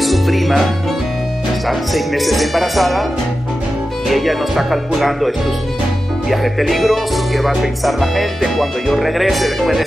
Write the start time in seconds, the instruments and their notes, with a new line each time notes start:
Already playing: honky-tonk piano A3 C#4 E4
0.00 hollow-body jazz guitar C#3, honky-tonk piano F#4 A4, fiddle A4
0.11 upright bass F#2, steel-string acoustic guitar C#3 E3 A3 C#4 F#4, brush sweep, kick
0.41 hollow-body jazz guitar E3, fiddle C#5
0.55 steel-string acoustic guitar C#3 E3 A3 C#4 F#4, snare, hi-hat pedal
0.83 hollow-body jazz guitar E3, honky-tonk piano B3 C#4 D#4 F#4 A4, fiddle C#5
0.99 upright bass B1, steel-string acoustic guitar B2 F#3 A3 D#4 F#4, hollow-body jazz guitar F#3, fiddle D#5, brush sweep, kick
1.43 steel-string acoustic guitar B2 F#3 A3 D#4 F#4, snare, hi-hat pedal
1.70 honky-tonk piano B3 D4 E4 F#4 G#4, snare
1.86 upright bass E2, steel-string acoustic guitar E3 B3 D4 G#4, brush sweep, kick, snare
2.17 fiddle B4
2.30 upright bass D2, steel-string acoustic guitar E3 B3 D4 G#4, fiddle D5, kick, snare, hi-hat pedal
2.60 snare
2.73 upright bass C#2, steel-string acoustic guitar E3 B3 D4 G#4, brush sweep, kick, snare
3.01 honky-tonk piano B3 D4 E4 F#4 G#4
3.16 upright bass B1, steel-string acoustic guitar E3 B3 D4 G#4, kick, snare, hi-hat pedal
3.45 honky-tonk piano B3 C#4 E4 G4 A4, snare
3.60 upright bass A1, steel-string acoustic guitar E3 G3 C#4 E4 A4, brush sweep, kick, snare
3.90 fiddle B4
4.05 steel-string acoustic guitar E3 G3 C#4 E4 A4, fiddle C#5, kick, snare, hi-hat pedal
4.33 honky-tonk piano B3 C#4 E4 G4 A4
4.48 upright bass E1, steel-string acoustic guitar E3 G3 C#4 E4 A4, brush sweep, kick, snare
4.91 steel-string acoustic guitar E3 G3 C#4 E4 A4, kick, snare, hi-hat pedal
5.34 upright bass E1, steel-string acoustic guitar E3 B3 D4 G#4, fiddle C#5, brush sweep, kick, snare
5.65 fiddle B4
5.78 upright bass F#1, steel-string acoustic guitar E3 B3 D4 G#4, fiddle B4, kick, snare, hi-hat pedal
6.08 honky-tonk piano B3 D4 E4 F#4 G#4
6.22 upright bass G#1, steel-string acoustic guitar E3 B3 D4 G#4, brush sweep, kick, snare
6.67 upright bass A1, steel-string acoustic guitar E3 B3 D4 G#4, fiddle E5, kick, snare, hi-hat pedal
6.96 fiddle D5, snare
7.10 upright bass B1, steel-string acoustic guitar B2 F#3 A3 D4 F#4, honky-tonk piano A3 B3 D4 F#4 A4, fiddle D5, brush sweep, kick, snare
7.54 steel-string acoustic guitar B2 F#3 A3 D4 F#4, kick, snare, hi-hat pedal
7.82 honky-tonk piano B3 D4 E4 F#4 G#4, snare
7.97 upright bass E2, steel-string acoustic guitar E3 B3 D4 G#4, fiddle E5, brush sweep, kick, snare
8.28 fiddle D5
8.41 steel-string acoustic guitar E3 B3 D4 G#4, fiddle E5, kick, snare, hi-hat pedal
8.71 snare
8.85 upright bass A1, steel-string acoustic guitar E3 G3 C#4 E4 A4, brush sweep, kick, snare
9.28 upright bass A1, steel-string acoustic guitar E3 G3 C#4 E4 A4, fiddle D5, kick, snare, hi-hat pedal
9.57 honky-tonk piano B3 C#4 E4 G4 A4, fiddle C5, snare
9.72 upright bass G1, steel-string acoustic guitar E3 G3 C#4 E4 A4, fiddle C#5, brush sweep, kick, snare